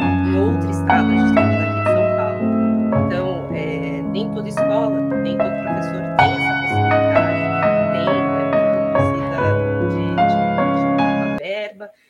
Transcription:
<<
  \new Staff \with { instrumentName = "Grand piano" } { \time 12/8 \key cis \minor \tempo 4. = 42 gis''4 fis''8 e''8 dis''4 cis''4. dis''8 bis'16 e''16 gis''8 | fis''8. dis''16 e''8 dis''8 cis''8 dis''8 cis''8 b'4 eis''8 cis''8 gis''8 | }
  \new Staff \with { instrumentName = "Grand piano" } { \clef bass \time 12/8 \key cis \minor fis,8 e8 <a cis'>8 gis,8 fis8 <a bis>8 cis,8 e8 gis8 cis'8 gis8 e8 | cis,8 gis,8 e8 gis8 cis'8 gis8 cis,8 gis,8 eis8 gis8 cis'8 gis8 | }
>>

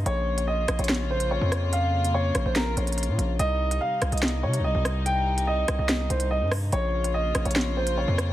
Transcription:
<<
  \new Staff \with { instrumentName = "Grand piano" } { \time 4/4 \key bes \dorian \tempo 4 = 144 des''4 ees''8. des''8. c''8 des''4 | f''4 des''8. c''16 bes'8 des''4. | ees''4 f''8. ees''8. des''8 ees''4 | g''4 ees''8. ees''8. c''8 ees''8 r8 |
des''4 ees''8. des''8. c''8 des''4 | }
  \new Staff \with { instrumentName = "String section" } { \time 4/4 \key bes \dorian <des bes f'>1~ | <des bes f'>1 | <c g ees'>1~ | <c g ees'>1 |
<des bes f'>1 | }
  \new Staff \with { instrumentName = "808-style bass" } { \clef bass \time 4/4 \key bes \dorian bes,,4. bes,,16 bes,,4. f,8.~ | f,4. bes,,16 bes,,8. bes,,8. bes,16 bes,,8 | c,4 r8 c,16 c,8. c16. c,16. c,8.~ | c,4. c,16 c,8. c,8. g,8. |
bes,,4. bes,,16 bes,,4. f,8. | }
  \new DrumStaff \with { instrumentName = "Drums" } \drummode { \time 4/4 hh8. hh16 r8 <hh ss>16 hh32 hh32 <hh sn>32 hh8 r32 hh16 r8 <hh ss>8 | hh8. hh16 r8 <hh ss>8 <hh sn>8 hh16 hh32 hh32 hh32 hh16. hh8 | hh8. hh16 r8 <hh ss>16 hh32 hh32 <hh sn>32 hh8 r32 hh16 r8 <hh ss>8 | hh8. hh16 r8 <hh ss>8 <hh sn>8 hh16 hh16 r8 <hho ss>8 |
hh8. hh16 r8 <hh ss>16 hh32 hh32 <hh sn>32 hh8 r32 hh16 r8 <hh ss>8 | }
>>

